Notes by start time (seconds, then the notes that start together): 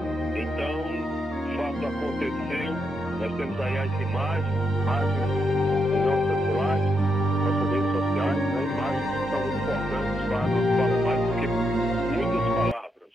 Already playing: D#2 F3 D#4 F4 A#4 D#5 F5 A#5
0.01 D#2 D#3 D#4 C5 D#5 G5
0.23 D#4 F4
0.45 A#4
0.66 D#5
0.88 F4 A#4 F5 A#5
1.10 D#4 A#5
1.30 C#4 F4 C#5 D#5 A#5
1.53 D#4 F4
1.74 A#2 F3 C4 C5 G5 C6
1.95 D#4 F4
2.18 A#4 A#5
2.39 D#5
2.61 F1 F2 A#3 F4 A#4 C#5 F5 A#5
2.83 D#4 A#5
3.04 F4 D#5
3.26 D#4 F4
3.47 G1 G2 D5 G5 A#5
3.69 G3 G4
3.91 D4 A#4 C5
4.12 D5
4.32 A#3 G4 A#4 G5 A#5
4.37 A#4
4.56 F4
4.79 G4 D5
5.01 D4 A#4
5.23 D3 G4 C5 G5 A#5
5.47 G3 G4
5.68 D4 A#4 F5
5.90 D5
6.10 G4 G5 A#5
6.35 F4
6.53 G3 G#5
6.76 D4 A#4
6.95 G2 D4 D5 G5 A#5
6.99 A#4
7.18 G3 G4
7.39 D4 A#4
7.60 G4 D5
7.80 G4 A#4 G5 A#5
8.04 F4
8.22 C#4 G4 C#5
8.26 G4
8.44 D4 A#4
8.64 D3 C4 C5 D5 G5
8.69 D3
8.88 G3 G4
9.09 D4 A#4 C5
9.31 G4 D5
9.51 G#1 G#2 A#3 G4 A#4 G5 A#5
9.75 F4 D5
9.97 G4 F5
10.22 D4
10.41 A#1 A#2 G4 A#4 F5 G5 A#5
10.65 F3 F4
10.87 A#4 D#5
11.08 F4 C#5
11.28 F4 C#5 F5 A#5
11.51 D#4 C#5
11.74 F4 C5
11.98 C#4 A#4
12.19 F3 A#3 A#4 C#5 G5 A#5 C#6
12.42 F3 F4
12.63 A#4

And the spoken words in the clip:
Então, o fato aconteceu, nós temos aí as imagens, imagens em nossas lives, em nossas redes sociais, né? imagens que são muito importantes, falam, falam mais do que muitas palavras.